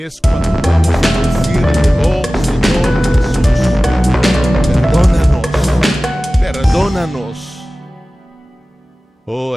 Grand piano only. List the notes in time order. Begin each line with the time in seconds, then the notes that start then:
0.24 E5
0.64 G5
1.04 E5
1.64 D5
2.84 B4
3.44 D5
3.84 F#5
4.24 D5
4.84 E5
6.04 F#5
6.64 G5